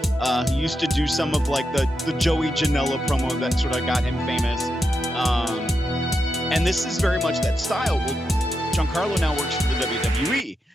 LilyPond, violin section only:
\new Staff \with { instrumentName = "Violin section" } { \time 4/4 \key e \minor \tempo 4 = 138 e''4. g''4. a''4~ | a''8 fis''2.~ fis''8 | fis''4. a''4. g''4~ | g''8 fis''2.~ fis''8 |
e''4. g''4. a''4~ | a''8 fis''2.~ fis''8 | }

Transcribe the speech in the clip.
uh, who used to do some of like the the Joey Janela promo that sort of got him famous. Um and this is very much that style. Well, Giancarlo now works for the WWE.